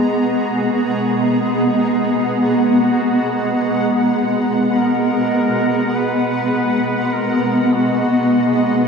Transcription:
Already playing: G#3 B3 G#4 F#5 A#5
0.08 F#4
1.20 E4
1.27 D#4
2.36 G#4
2.43 F#4
4.70 B4
4.77 A#4
5.96 B4
6.02 D#5
7.13 A#4
7.73 F#4

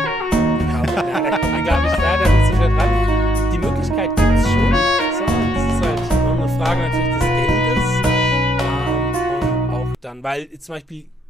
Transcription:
0.04 F#4 A#4, cajon slap
0.21 F#4
0.32 D#2 D#4, cajon bass, shaker
0.60 D#2 F#4, cajon bass
0.88 F4, cajon slap, shaker
1.15 D#4 A#4, cajon slap, shaker
1.43 D#2, cajon bass, shaker
1.70 D#2 C#4 C#5, cajon slap, shaker
1.84 D#5
1.98 D#2 F#4 C#5, cajon bass
2.25 G#1 D#4 B4, cajon bass, shaker
2.52 G#1 F#4, cajon bass, cajon slap
2.79 F4, cajon slap, shaker
3.07 D#4, cajon slap, shaker
3.35 cajon slap, shaker
3.62 F1 C#4, cajon bass, shaker
3.90 D#4, cajon slap
4.17 F#1 D#4 G#4, cajon bass, shaker
4.30 A#4
4.44 F#1 F#4 B4, cajon slap, shaker
4.59 cajon slap
4.71 F4 C#5, cajon slap
4.86 cajon slap
4.99 D#4 A#4, cajon slap, shaker
5.12 F#4
5.28 F#1, cajon bass, cajon slap, shaker
5.42 cajon slap
5.56 F#1 C#4, cajon slap
5.69 cajon slap
5.83 A#1 F4, cajon slap
5.97 cajon slap
6.10 B1 D#4, cajon bass, shaker
6.38 C#4, cajon slap
6.66 A#4, cajon slap
6.93 D#4, cajon slap, shaker
7.21 B2 F4 B4, cajon bass, shaker
7.48 B2 D#4, cajon bass
7.76 B1 F#4, cajon bass, cajon slap
8.03 B1 D#4 B4, cajon bass, shaker
8.32 C#4, cajon slap
8.59 F#4, cajon slap
8.86 D#4, cajon slap, shaker
9.14 F4, shaker
9.41 B1 D#4, cajon bass
9.69 F#4, cajon slap

